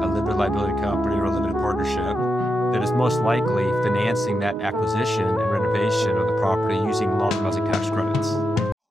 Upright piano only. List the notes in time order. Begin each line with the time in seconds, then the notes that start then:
Already playing: C#3 G#3
0.04 C#3
0.26 G#3
0.47 C#3
0.69 G#3
0.90 C#3
1.12 G#3
1.34 C#3
1.55 G#3
1.77 C#3
1.97 G#3
2.18 B2
2.40 F#3
2.60 B3
2.82 D#4
3.03 D#3
3.24 D#4
3.46 F#3
3.66 D#4
3.88 G#3
4.09 D#4
4.30 G#3
4.52 D#4
4.74 A3
4.95 E4
5.16 A3
5.37 E4
5.59 A3
5.80 E4
6.01 A3
6.22 E4
6.43 A3
6.63 E4
6.86 A3
7.07 E4
7.29 G#3
7.48 G#3
7.69 G#3
7.92 G#3
8.14 G#3
8.35 G#3
8.56 G#3